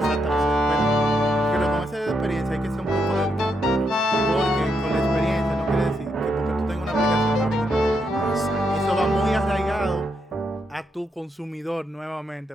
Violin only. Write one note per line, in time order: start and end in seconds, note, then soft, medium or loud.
0.03 0.14 D#5 medium
0.30 1.80 D5 loud
2.88 3.11 E5 medium
3.15 3.26 G5 medium
3.39 3.50 A5 medium
3.63 3.74 A#5 medium
3.88 4.36 A5 medium
4.38 4.62 F#5 medium
4.65 5.88 E5 medium
6.87 6.93 D#5 medium
6.93 7.33 D5 loud
7.35 7.43 C5 medium
7.51 7.60 A#4 medium
7.68 8.06 A4 medium
8.06 9.74 G4 medium